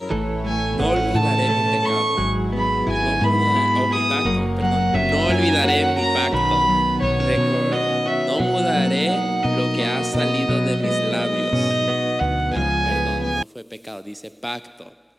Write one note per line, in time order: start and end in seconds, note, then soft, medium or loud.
0.00 0.11 F#2 medium
0.00 0.11 F#3 medium
0.00 2.88 E4 medium
0.00 4.21 E4 medium
0.00 0.11 A#4 medium
0.10 0.76 A1 medium
0.10 1.49 A2 medium
0.10 2.17 E3 medium
0.10 2.16 A3 medium
0.10 1.49 A4 medium
0.10 2.16 C#5 medium
0.44 1.48 A3 medium
0.44 2.14 A3 medium
0.44 0.79 G#5 medium
0.80 1.12 A1 medium
0.80 0.96 B3 medium
0.80 2.14 C#5 medium
0.80 1.18 F#5 medium
0.96 1.49 C#4 soft
1.14 2.14 A2 medium
1.14 1.50 C#3 medium
1.14 1.87 A5 medium
1.49 1.83 B2 medium
1.49 2.25 A3 medium
1.49 2.25 C#4 medium
1.49 1.82 A4 medium
1.83 2.18 A2 medium
1.83 2.18 A4 medium
1.83 2.19 C#6 loud
2.17 2.83 G#1 medium
2.17 4.21 G#2 medium
2.17 5.68 F#3 medium
2.17 4.23 G#3 medium
2.17 4.23 F#4 medium
2.17 3.56 G#4 medium
2.52 4.21 G#3 medium
2.52 3.54 B3 medium
2.57 2.87 B5 medium
2.87 3.19 G#1 medium
2.87 3.55 E4 medium
2.87 3.58 F#4 medium
2.91 3.25 G#5 medium
3.21 4.21 G#2 medium
3.21 4.26 B3 medium
3.21 3.94 B5 medium
3.56 4.25 B3 medium
3.56 4.32 E4 medium
3.56 4.95 F#4 medium
3.56 3.90 G#4 medium
3.91 4.25 G#4 medium
3.91 4.26 G#4 medium
3.91 4.26 D#6 medium
4.25 4.90 F#1 medium
4.25 6.31 F#2 medium
4.25 6.30 F#3 medium
4.25 4.59 A#3 medium
4.25 8.36 C#4 medium
4.25 5.65 F#4 medium
4.25 6.30 A#4 medium
4.60 6.65 F#3 medium
4.60 5.63 A#3 medium
4.60 4.96 F#5 medium
4.94 5.26 F#1 medium
4.94 5.63 C#4 medium
4.94 5.64 F#4 medium
4.94 5.32 E5 medium
5.29 6.28 F#2 medium
5.29 6.29 C#4 medium
5.29 5.64 G#5 medium
5.64 6.40 A#3 medium
5.64 6.40 C#4 medium
5.64 7.01 F#4 medium
5.64 5.98 F#4 medium
5.64 5.80 F#5 medium
5.83 5.98 F#5 medium
5.98 6.33 F#4 medium
5.98 6.28 A#4 medium
5.98 6.31 A#5 loud
6.32 6.98 B1 medium
6.32 8.36 B2 medium
6.32 8.38 D#3 medium
6.32 8.39 D#3 medium
6.32 7.71 F#4 medium
6.32 8.38 B4 medium
6.32 6.99 B5 loud
6.66 8.73 F#3 medium
6.66 7.01 B3 medium
7.01 7.34 B1 medium
7.01 7.20 B3 medium
7.01 7.70 F#4 medium
7.01 7.74 C#5 medium
7.20 7.71 C#4 soft
7.37 8.36 B2 medium
7.71 8.47 B3 soft
7.71 8.47 C#4 soft
7.71 8.36 F#4 medium
7.71 8.04 F#4 medium
7.71 8.09 D#5 medium
8.06 8.47 F#4 medium
8.06 8.36 C#5 medium
8.06 8.41 E5 medium
8.39 10.43 B2 medium
8.39 9.40 B2 medium
8.39 10.48 F#3 medium
8.39 9.06 F#5 medium
8.74 10.82 F#3 medium
8.74 9.79 A#3 soft
9.09 10.44 D#4 medium
9.09 9.44 F#5 medium
9.43 10.09 B2 medium
9.43 9.79 D#4 medium
9.43 10.12 A#4 medium
9.43 10.13 D#5 medium
9.78 10.55 A#3 soft
9.78 10.56 D#4 soft
9.78 10.44 F#4 soft
9.78 10.56 F#4 soft
10.13 10.46 B2 medium
10.13 10.44 A#4 medium
10.13 10.78 D#5 medium
10.48 11.52 B2 medium
10.48 11.48 B2 medium
10.48 12.56 F#3 medium
10.82 12.51 G#3 medium
10.82 11.87 B3 medium
10.82 11.15 D#5 medium
11.17 12.21 D#5 medium
11.53 11.87 G#2 medium
11.53 12.17 B2 medium
11.53 11.70 C#4 medium
11.70 11.87 D#4 soft
11.88 12.63 B3 soft
11.88 12.64 D#4 soft
11.88 12.64 F#4 soft
12.20 12.53 D2 medium
12.20 12.56 B2 medium
12.20 12.54 F#5 medium
12.54 13.43 C#2 medium
12.54 13.43 C#3 medium
12.54 13.43 F3 medium
12.54 12.89 G#3 medium
12.54 13.24 B3 medium
12.54 13.43 F4 medium
12.54 13.20 G#5 medium
12.59 13.43 B4 medium
12.90 13.43 G#3 medium
12.90 13.43 B3 medium
13.24 13.43 B3 medium
13.24 13.43 G#5 medium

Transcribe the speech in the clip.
no olvidaré mi pecado, no muda, o mi pacto, perdón, no olvidaré mi pacto, no mudaré lo que ha salido de mis labios. Bueno, perdón, no fue pecado, dice pacto.